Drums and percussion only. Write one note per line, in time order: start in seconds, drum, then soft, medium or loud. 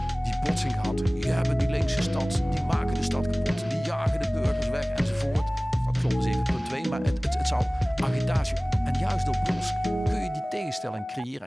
0.09 closed hi-hat medium
0.33 closed hi-hat soft
0.46 snare loud
0.46 closed hi-hat medium
0.70 closed hi-hat soft
0.85 closed hi-hat medium
1.05 kick medium
1.05 closed hi-hat soft
1.23 closed hi-hat medium
1.45 closed hi-hat medium
1.60 kick medium
1.60 closed hi-hat medium
1.81 kick medium
1.81 closed hi-hat medium
1.97 snare loud
1.97 closed hi-hat medium
2.20 closed hi-hat medium
2.35 kick medium
2.35 closed hi-hat medium
2.57 closed hi-hat medium
2.73 kick loud
2.73 closed hi-hat medium
2.95 closed hi-hat soft
3.11 closed hi-hat medium
3.33 closed hi-hat soft
3.46 snare loud
3.46 closed hi-hat medium
3.71 closed hi-hat soft
3.85 closed hi-hat medium
4.06 kick medium
4.06 closed hi-hat soft
4.23 closed hi-hat medium
4.44 kick medium
4.44 snare soft
4.44 closed hi-hat medium
4.62 closed hi-hat medium
4.82 closed hi-hat soft
4.98 snare loud
4.98 closed hi-hat medium
5.20 closed hi-hat soft
5.35 kick medium
5.35 closed hi-hat medium
5.57 closed hi-hat soft
5.73 kick loud
5.73 closed hi-hat medium
5.95 snare soft
5.95 closed hi-hat medium
6.11 closed hi-hat medium
6.33 closed hi-hat soft
6.46 snare loud
6.46 closed hi-hat medium
6.70 closed hi-hat soft
6.84 closed hi-hat medium
7.06 kick medium
7.06 closed hi-hat soft
7.23 closed hi-hat medium
7.45 closed hi-hat medium
7.60 kick medium
7.60 closed hi-hat medium
7.81 kick medium
7.81 closed hi-hat soft
7.98 snare loud
7.98 closed hi-hat medium
8.20 closed hi-hat medium
8.35 kick loud
8.35 closed hi-hat medium
8.57 closed hi-hat soft
8.72 kick loud
8.72 closed hi-hat medium
8.95 closed hi-hat medium
9.10 closed hi-hat medium
9.34 closed hi-hat soft
9.46 snare loud
9.46 closed hi-hat medium
9.70 closed hi-hat soft
9.84 closed hi-hat medium
10.06 kick medium
10.06 closed hi-hat soft